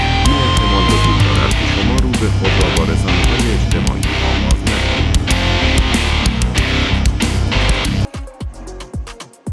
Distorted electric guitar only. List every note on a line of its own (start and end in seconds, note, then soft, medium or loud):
0.00 0.23 D#2 medium
0.00 0.24 A#2 loud
0.00 0.24 D#3 loud
0.25 0.55 F2 medium
0.25 0.56 C3 loud
0.25 0.55 F3 loud
0.55 0.86 A#2 medium
0.55 0.87 F3 loud
0.55 0.87 A#3 loud
0.87 1.18 G#2 medium
0.87 1.18 D#3 loud
0.87 1.18 G#3 loud
1.19 1.49 G2 medium
1.19 1.50 D3 medium
1.19 1.50 G3 loud
1.51 1.80 C2 medium
1.51 1.81 G2 medium
1.51 1.81 C3 loud
1.82 2.10 C2 medium
1.82 2.10 G2 medium
2.14 2.42 C2 medium
2.14 2.42 G2 medium
2.45 2.74 C2 medium
2.45 2.74 G2 medium
2.45 2.74 C3 medium
2.76 3.05 C2 medium
2.76 3.05 G2 medium
3.08 3.38 C2 medium
3.08 3.38 G2 medium
3.08 3.38 C3 medium
3.41 3.68 C2 medium
3.41 3.69 G2 medium
3.72 4.00 C2 medium
3.72 4.00 G2 medium
4.04 4.33 C2 medium
4.04 4.33 G2 medium
4.04 4.33 C3 loud
4.36 4.64 C2 medium
4.36 4.64 G2 medium
4.67 4.96 C2 medium
4.67 4.96 G2 loud
4.67 4.97 C3 loud
4.97 5.26 C2 medium
4.97 5.26 G2 medium
5.28 5.59 F2 medium
5.28 5.59 C3 medium
5.28 5.59 F3 loud
5.61 5.91 F2 medium
5.61 5.91 C3 loud
5.61 5.91 F3 loud
5.92 6.22 D2 medium
5.92 6.23 A2 medium
5.92 6.23 D3 medium
6.25 6.54 D2 medium
6.25 6.54 A2 medium
6.56 6.86 C2 medium
6.56 6.86 G2 medium
6.56 6.86 C3 medium
6.88 7.17 C2 medium
6.88 7.17 G2 medium
7.20 7.49 C2 medium
7.20 7.49 G2 medium
7.52 7.82 C2 medium
7.52 7.82 G2 loud
7.52 7.82 C3 loud
7.84 8.05 C2 medium
7.84 8.05 G2 medium